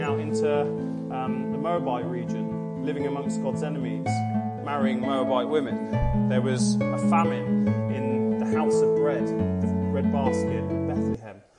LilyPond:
\new Staff \with { instrumentName = "Nylon-string guitar" } { \time 4/4 \key a \minor \tempo 4 = 68 << { a'2. a'4 | \key a \major fis''4 e''4 d''4 cis''8 b'8 | cis''4 a'4. r8 b'4 | } \\ { a,16 a16 e16 c'8 a16 e16 c'16 e16 a16 e16 c'8 a16 e16 c'16 | a,16 a16 b16 a16 cis'16 cis''16 cis'16 a16 b,16 gis16 a16 gis16 d'16 gis16 d'16 gis16 | a,16 a16 b16 a16 e'16 e16 e'16 a16 fis,16 a16 b16 a16 e'16 cis16 e'16 a16 | } >> }